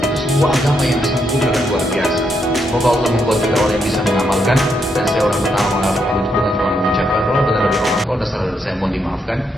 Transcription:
<<
  \new Staff \with { instrumentName = "String machine" } { \time 4/4 \key fes \lydian \tempo 4 = 119 <e' ees'' gis''>1~ | <e' ees'' gis''>1~ | <e' ees'' gis''>1 | r1 | }
  \new Staff \with { instrumentName = "Clean electric guitar" } { \time 4/4 \key fes \lydian <e' gis' dis''>4 r4 <e' gis' dis''>16 r8 <e' gis' dis''>16 r4 | <e' gis' dis''>4 r4 <e' gis' dis''>16 r8 <e' gis' bes'>16 r4 | <e' gis' b'>4 r4 <e' gis' e''>16 r8 <e' gis' dis''>16 r4 | r1 | }
  \new Staff \with { instrumentName = "Tine electric piano" } { \time 4/4 \key fes \lydian <b e' ges' gis' dis''>8. <b e' ges' gis' ges''>4 <b e' ges' gis' ges''>16 <b e' ges' gis' dis''>8. <b e' ges' gis' ges''>4 <b e' ges' gis' ges''>16 | <b e' ges' gis' dis''>8. <b e' ges' gis' ges''>4 <b e' ges' gis' ges''>16 <b e' ges' gis' dis''>8. <b e' ges' gis' ges''>4 <b e' ges' gis' ges''>16 | <b e' ges' gis' dis''>8. <b e' ges' gis' ges''>16 <b e' ges' gis' dis''>8. <b e' ges' gis' ges''>16 <b e' ges' gis' dis'''>8. <b e' ges' gis' ges''>16 <b e' ges' gis' dis'''>8. <b e' ges' gis' ges''>16 | <b e' ges' gis' dis''>8 <b e' ges' gis' dis''>8 <b e' ges' gis' dis''>8 <b e' ges' gis' dis''>8 <b e' ges' gis' dis''>8 <b e' ges' gis' dis''>8 <b e' ges' gis' dis''>8 <b e' ges' gis' dis''>8 | }
  \new DrumStaff \with { instrumentName = "Drums" } \drummode { \time 4/4 hh16 hh16 hho16 hh16 <hh sn>16 hh16 hho16 hh16 hh16 hh16 hho16 hh16 <hh sn>16 hh16 hho16 hh16 | hh16 hh16 hho16 hh16 <hh sn>16 hh16 hho16 hh16 hh16 hh16 hho16 hh16 <hh sn>16 hh16 hho16 hh16 | hh16 hh16 hho16 hh16 <hh sn>16 hh16 hho16 hh16 hh16 hh16 hho16 hh16 <hh sn>16 hh16 hho16 hh16 | r4 r4 r4 r16 sn16 sn16 sn16 | }
>>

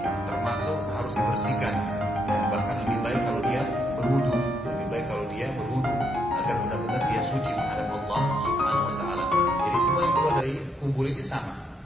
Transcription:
<<
  \new Staff \with { instrumentName = "Grand piano" } { \time 2/4 \key ees \major \tempo 4 = 104 << { g''8 f''16 d''16 ees''4 | aes''8 f''8 g''16 ees''16 f''16 g''16 | aes''16 g''16 f''8 g''8 f''8 | g''16 f''16 ees''8 f''16 ees''16 d''8 |
ees''4 r4 | \key des \major f''16 ges''16 aes''16 bes''16 aes''8. ges''16 | aes''16 f''16 ees''16 f''16 ges''4 | bes''16 c'''16 des'''16 ees'''16 des'''8. c'''16 |
des'''16 bes''16 aes''16 c'''16 des'''16 c'''16 bes''16 aes''16 | } \\ { <ees' g'>2 | <ees' c''>2 | <c' c''>4 <d' bes'>4 | <ees' g'>4 <f' aes'>4 |
<ees' g'>2 | r2 | r2 | r2 |
r2 | } >> }
  \new Staff \with { instrumentName = "Grand piano" } { \clef bass \time 2/4 \key ees \major g,8 g,8 g,8 g,8 | aes,8 aes,8 aes,8 aes,8 | aes,8 aes,8 bes,8 bes,8 | c8 c8 bes,8 bes,8 |
ees8 ees8 ees8 ees8 | \key des \major des16 aes16 f'16 des'16 des16 aes16 f'16 des'16 | ees16 c'16 aes'16 ees'16 ees16 c'16 aes'16 ees'16 | des16 aes16 f'16 des'16 des16 aes16 f'16 des'16 |
f16 des'16 aes'16 f'16 f16 des'16 aes'16 f'16 | }
>>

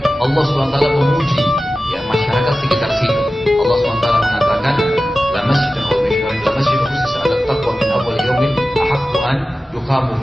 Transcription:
\new Staff \with { instrumentName = "Clean electric guitar" } { \time 7/8 \key b \dorian \tempo 4 = 158 d''8 fis''8 d''8 b'8 a'8 b'8 cis''8 | d''8 fis''8 d''8 b'8 a'8 b'8 cis''8 | cis''8 e''8 cis''8 a'8 gis'8 b'8 cis''8 | d''8 fis''8 d''8 b'8 a'8 b'8 cis''8 |
d''8 fis''8 d''8 b'8 a'8 b'8 cis''8 | d''8 fis''8 d''8 b'8 a'8 b'8 cis''8 | d''8 fis''8 d''8 b'8 a'8 b'8 cis''8 | }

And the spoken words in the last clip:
Allah SWT memuji ya masyarakat sekitar situ. Allah SWT mengatakan la masjidun aw missionarin la masjidun usis ala taqwa min awal yaumin ahaqqu an yuqamu